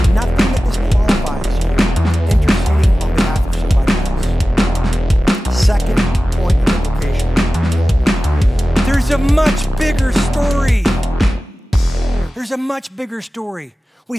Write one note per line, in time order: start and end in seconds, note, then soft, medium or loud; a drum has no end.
0.04 1.43 E1 loud
0.04 kick loud
0.04 closed hi-hat medium
0.22 closed hi-hat loud
0.39 snare loud
0.39 closed hi-hat medium
0.57 kick medium
0.57 closed hi-hat loud
0.74 closed hi-hat medium
0.92 kick loud
0.92 closed hi-hat medium
1.09 snare loud
1.09 closed hi-hat medium
1.26 closed hi-hat loud
1.44 1.95 E1 loud
1.44 closed hi-hat medium
1.61 closed hi-hat medium
1.79 snare loud
1.79 closed hi-hat medium
1.96 2.47 E2 loud
1.96 closed hi-hat medium
2.05 snare soft
2.14 closed hi-hat medium
2.31 kick loud
2.31 closed hi-hat medium
2.49 2.65 E1 loud
2.49 snare loud
2.49 closed hi-hat medium
2.66 2.82 D2 loud
2.66 closed hi-hat medium
2.83 3.83 E1 loud
2.83 kick loud
2.83 closed hi-hat medium
3.01 closed hi-hat medium
3.18 snare loud
3.18 closed hi-hat medium
3.36 kick medium
3.36 closed hi-hat medium
3.53 closed hi-hat medium
3.71 kick loud
3.71 closed hi-hat medium
3.83 4.05 D1 loud
3.88 snare loud
3.88 closed hi-hat medium
4.05 4.22 C1 loud
4.05 closed hi-hat medium
4.23 4.74 E1 loud
4.23 closed hi-hat medium
4.40 kick medium
4.40 closed hi-hat medium
4.58 snare loud
4.58 closed hi-hat medium
4.75 5.26 E1 medium
4.75 closed hi-hat medium
4.84 snare soft
4.93 closed hi-hat medium
5.10 kick loud
5.10 closed hi-hat medium
5.28 snare loud
5.28 closed hi-hat medium
5.45 5.61 B1 loud
5.45 closed hi-hat medium
5.63 6.60 E1 loud
5.63 kick loud
5.63 closed hi-hat medium
5.80 closed hi-hat medium
5.97 snare loud
5.97 closed hi-hat medium
6.15 kick medium
6.15 closed hi-hat medium
6.32 closed hi-hat medium
6.50 kick loud
6.50 closed hi-hat medium
6.60 6.88 D#1 loud
6.67 snare loud
6.67 closed hi-hat medium
6.85 7.01 D1 loud
6.85 closed hi-hat medium
7.02 7.53 E1 loud
7.02 closed hi-hat medium
7.20 closed hi-hat medium
7.37 snare loud
7.37 closed hi-hat medium
7.54 8.05 E2 loud
7.54 closed hi-hat medium
7.63 snare soft
7.72 closed hi-hat medium
7.89 kick loud
7.89 closed hi-hat medium
8.07 8.23 E1 medium
8.07 snare loud
8.07 closed hi-hat medium
8.24 8.40 D2 loud
8.24 closed hi-hat medium
8.42 9.42 E1 loud
8.42 kick loud
8.42 closed hi-hat medium
8.59 closed hi-hat loud
8.76 snare loud
8.76 closed hi-hat medium
8.94 kick medium
8.94 closed hi-hat medium
9.11 closed hi-hat medium
9.29 kick loud
9.29 closed hi-hat medium
9.42 9.64 D1 loud
9.46 snare loud
9.46 closed hi-hat medium
9.64 9.80 C1 loud
9.64 closed hi-hat medium
9.81 10.32 E1 loud
9.81 closed hi-hat medium
9.99 kick medium
9.99 closed hi-hat medium
10.16 snare loud
10.16 closed hi-hat medium
10.33 10.67 E1 medium
10.33 closed hi-hat medium
10.42 snare soft
10.51 closed hi-hat medium
10.68 kick loud
10.68 closed hi-hat medium
10.86 11.19 E1 loud
10.86 snare loud
10.86 closed hi-hat medium
11.03 closed hi-hat medium
11.21 11.30 E1 loud
11.21 kick loud
11.21 snare medium
11.73 12.22 E1 loud
11.73 kick loud
11.73 crash medium